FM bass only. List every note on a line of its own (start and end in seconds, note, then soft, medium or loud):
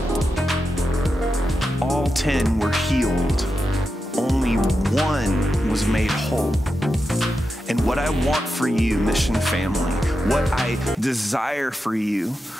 0.38 0.76 F1 medium
1.62 2.16 C2 loud
2.46 2.59 D#1 loud
2.62 3.00 F1 loud
4.85 5.24 G1 medium
6.10 6.64 D2 loud
6.66 6.79 F1 loud
6.82 7.07 D2 loud
7.10 7.48 A#1 loud
9.35 9.73 F1 loud
10.59 10.95 C2 loud